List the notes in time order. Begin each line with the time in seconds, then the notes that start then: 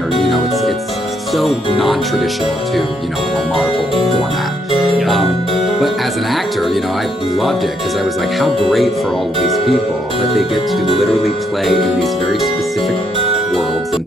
0.11 B2 A3 F#4 F#5
0.31 B3
0.51 A2 C#4
0.88 G#2 B3 E4 E5
1.08 D#4
1.26 A2 A3 C#4
1.45 D#4
1.65 B2 G#3 G#5
1.84 C#3
2.02 G#2 B3 F#5
2.40 A2 C#4 E4 E5
2.58 B2
2.78 C#3
3.15 A2 A3 F#4 C#5
3.35 C#4
3.54 C#3 B3 G#4
3.73 A3
3.92 B2 F#3 A4 D5
4.11 B4
4.30 D3 F#4 E5
4.69 C#3 F3 G#4 F5
4.89 A4
5.09 B2 B4
5.47 F#2 F#3 A4 F#5
5.67 G#3
5.86 A3
6.05 B3
6.25 A3
6.43 G#3
6.63 A3
6.82 B3
7.01 A3
7.21 G#3
7.40 F#3
7.60 E3
7.79 A3 F#4 C#5
8.18 F#2 B3
8.38 C#4
8.57 G#2 E5
8.77 A2
8.96 E2
9.34 F#2 D4 A4 F#5
9.52 G#2
9.72 A2
10.10 B2 B3 B4 G#5
10.29 A3
10.49 C#3 G#3
10.68 F#3
10.87 B2 G#3 B4
11.07 A2
11.26 G#2
11.63 F#2 A3 A4 F#5
11.82 B3
12.01 C#4 E5
12.20 D4
12.39 E2 C#4 G#4 G#5
12.78 F#2 C#4
12.96 G#2
13.15 D#4 B4 F#5
13.34 E4
13.53 B3 E5
13.93 A2 C#4 A4 C#5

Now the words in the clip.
or you know it's it's so non-traditional to you know a Mhm. marvel format Yeah, um, but as an actor, you know, I loved it because I was like, how great for all of these people that they get to literally play in these very specific worlds and